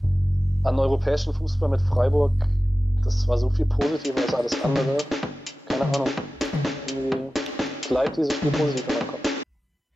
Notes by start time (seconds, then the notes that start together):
0.03 F#1
1.92 F#1
3.81 kick, snare
4.05 closed hi-hat
4.17 snare
4.28 kick
4.52 snare, closed hi-hat
4.64 mid tom
4.76 kick, snare, mid tom
4.99 closed hi-hat
5.11 snare
5.23 kick
5.47 closed hi-hat
5.70 kick, snare
5.82 mid tom
5.94 closed hi-hat
6.06 snare
6.17 kick
6.41 snare, closed hi-hat
6.53 mid tom
6.65 kick, snare
6.88 closed hi-hat
7.12 kick
7.36 snare, closed hi-hat
7.59 kick, snare
7.83 closed hi-hat
8.06 kick
8.30 snare, closed hi-hat
8.42 mid tom
8.54 kick, snare, mid tom
8.77 closed hi-hat
8.89 snare
9.01 kick
9.24 snare, closed hi-hat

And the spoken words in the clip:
an europäischen Fußball mit Freiburg das war so viel positiver als alles andere. Keine Ahnung. Irgendwie bleibt dieses Spiel positiv in meinem Kopf.